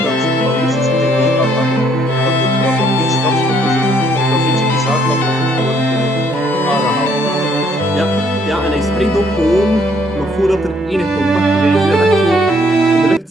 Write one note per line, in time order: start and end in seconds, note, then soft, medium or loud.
0.05 4.13 C3 soft
0.05 0.25 C3 soft
0.05 0.42 A4 soft
0.05 0.74 E5 medium
0.23 0.41 E3 soft
0.39 0.58 A3 soft
0.39 0.74 B4 soft
0.56 0.75 C4 soft
0.73 0.92 A3 soft
0.73 1.44 C5 soft
0.73 1.44 D5 medium
0.91 1.09 E3 soft
1.08 1.27 C3 soft
1.25 1.44 E3 soft
1.42 1.61 A3 soft
1.42 1.78 A4 soft
1.42 1.77 C5 soft
1.59 1.78 C4 soft
1.76 1.95 A3 soft
1.76 2.12 B4 soft
1.93 2.09 E3 soft
2.09 2.28 C3 soft
2.09 2.81 A4 soft
2.09 2.64 E5 medium
2.27 2.45 E3 soft
2.44 2.63 G3 soft
2.61 2.80 C4 soft
2.61 2.80 G5 medium
2.78 2.99 G3 soft
2.78 4.16 G4 soft
2.78 3.33 A5 medium
2.97 3.16 E3 soft
3.14 3.34 C3 soft
3.32 3.50 E3 soft
3.32 3.51 G5 medium
3.49 3.67 G3 soft
3.49 3.84 F#5 medium
3.65 3.83 C4 soft
3.82 4.01 G3 soft
3.82 4.18 G5 medium
4.00 4.17 E3 soft
4.16 6.30 C3 soft
4.16 4.36 C3 soft
4.16 4.89 C5 soft
4.16 4.71 A5 medium
4.35 4.55 E3 soft
4.53 4.71 A3 soft
4.70 4.90 C4 soft
4.70 4.88 B5 medium
4.86 5.06 A3 soft
4.86 5.59 A4 soft
4.86 5.23 C6 medium
5.05 5.24 E3 soft
5.22 5.42 C3 soft
5.22 5.59 F#5 medium
5.40 5.60 E3 soft
5.58 5.79 A3 soft
5.58 6.33 C5 soft
5.58 6.35 E5 soft
5.77 5.97 C4 soft
5.96 6.16 A3 soft
6.15 6.33 E3 soft
6.33 7.81 D3 soft
6.33 6.55 D3 soft
6.33 6.72 B4 soft
6.33 7.08 B5 medium
6.53 6.73 F#3 soft
6.70 6.91 A3 soft
6.70 7.08 A4 soft
6.90 7.08 C4 soft
7.06 7.27 A3 soft
7.06 7.44 D5 soft
7.06 7.79 A5 soft
7.25 7.45 F#3 soft
7.42 7.63 D3 soft
7.42 7.81 C5 soft
7.62 7.80 F#3 soft
7.79 8.56 G2 soft
7.79 8.00 D3 soft
7.79 8.18 B4 soft
7.79 8.55 E5 medium
7.99 8.19 G3 soft
8.17 8.38 B3 soft
8.17 8.57 A4 soft
8.37 8.55 G3 soft
8.56 10.70 D2 soft
8.56 8.77 D3 soft
8.56 10.55 B4 soft
8.56 9.38 E5 soft
8.75 8.97 G3 soft
8.95 9.17 B3 soft
9.15 9.34 G3 soft
9.35 9.77 A3 soft
9.35 10.16 D5 soft
9.76 10.18 G3 soft
10.16 10.57 F#3 soft
10.56 10.95 E3 soft
10.95 12.49 G2 soft
10.95 11.75 D4 medium
10.95 11.31 B4 soft
10.95 11.69 D5 soft
11.35 11.75 E5 soft
11.73 11.95 G4 soft
11.73 12.50 D5 soft
11.73 11.93 G5 soft
11.92 12.13 A4 soft
11.92 12.12 A5 soft
12.11 12.33 G4 medium
12.11 12.30 G5 soft
12.29 12.51 F#4 soft
12.29 12.49 F#5 soft
12.47 13.17 B2 soft
12.47 13.17 E4 medium
12.47 13.17 E5 soft
12.47 13.17 G5 soft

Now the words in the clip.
dat Van Heusen zijn been laat hangen, dat, dit, dat dat geen strafschop is. Dus dat vind ik wel een beetje bizar dat dat niet wordt uh, aangehaald. Ja, ja, en hij springt ook gewoon nog voordat er enig contact is. Je ziet hem echt zo in de lucht